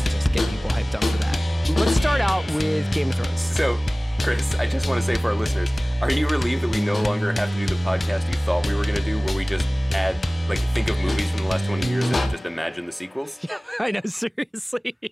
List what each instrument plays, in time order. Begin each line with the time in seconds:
0.06 tonewheel organ D2, kick, ride
0.26 kick
0.37 tonewheel organ B1, kick, snare, hi-hat pedal, ride
0.48 tonewheel organ G1
0.59 tonewheel organ E1
0.70 tonewheel organ C2, kick, ride
0.89 tonewheel organ C2
1.02 tonewheel organ D2, kick, snare, hi-hat pedal, ride
1.22 ride
1.33 tonewheel organ E2, kick, ride
1.65 tonewheel organ D2, hi-hat pedal
1.76 snare
1.86 snare
1.96 tonewheel organ C2, kick, crash
2.28 tonewheel organ E2, kick, hi-hat pedal, ride
2.48 tonewheel organ E2, ride
2.60 tonewheel organ G2, kick, ride
2.92 tonewheel organ F2, kick, hi-hat pedal, ride
3.12 ride
3.24 tonewheel organ E2, kick, ride
3.56 tonewheel organ D2, kick, hi-hat pedal, ride
3.87 tonewheel organ A1, kick, ride
4.19 tonewheel organ C#2, kick, hi-hat pedal, ride
4.39 ride
4.51 tonewheel organ D2, kick, ride
4.83 tonewheel organ F2, kick, hi-hat pedal, ride
5.15 tonewheel organ E2, kick, ride
5.46 tonewheel organ C2, kick, hi-hat pedal, ride
5.66 ride
5.77 tonewheel organ B1, kick, ride
6.10 tonewheel organ D2, kick, hi-hat pedal, ride
6.29 ride
6.41 tonewheel organ E2, kick, ride
6.73 tonewheel organ G#2, kick, hi-hat pedal, ride
6.93 snare
7.05 tonewheel organ A2, kick, ride
7.36 tonewheel organ G2, kick, hi-hat pedal, ride
7.68 tonewheel organ F2, kick, ride
8.00 tonewheel organ E2, kick, hi-hat pedal, ride
8.32 tonewheel organ D2, kick, ride
8.64 tonewheel organ C2, kick, hi-hat pedal, ride
8.84 ride
8.96 tonewheel organ C#2, kick, ride
9.28 tonewheel organ G#1, kick, hi-hat pedal, ride
9.48 ride
9.60 tonewheel organ C2, kick, ride
9.91 tonewheel organ D2, kick, hi-hat pedal, ride
10.13 tonewheel organ D2
10.23 tonewheel organ E2, kick, ride
10.55 tonewheel organ B1, kick, hi-hat pedal, ride
10.75 ride
10.87 tonewheel organ C2, kick, ride
11.07 snare
11.19 tonewheel organ E2, kick, hi-hat pedal, ride
11.38 ride
11.50 tonewheel organ G2, kick, ride
11.82 tonewheel organ B2, kick, hi-hat pedal, ride
12.01 snare, ride
12.14 tonewheel organ C2, snare, china